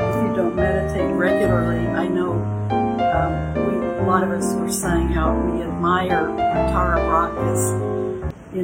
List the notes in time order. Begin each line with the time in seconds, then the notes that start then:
0.00 A4 D5
0.13 A3 A#3 D4
0.57 D#2 G4 D#5
0.99 G3 C#4 D#4 E4 C#5
1.27 G4 D#5
1.43 A#1 A#2
1.84 G3 C#4 D#4 E4
2.27 G#2
2.70 G#3 A#3 C4 F4 G5
2.99 C5 F5
3.12 D#2 D#3
3.54 G#3 A#3 C4 F4 D5
3.82 F4 C5
3.98 G2 G3
4.40 G3 A#3 F4
4.83 C2 E3
5.24 A3 A#3 C4 D4 E4
5.65 F2
6.09 A3 E4 F4 G4 G5
6.38 F5
6.50 C2 E3
6.55 A4 E5
6.94 A3 E4 F4 G4 D5
7.36 G#2 C4 F#4 C5
7.79 G#3 C4 F#4
8.22 D#2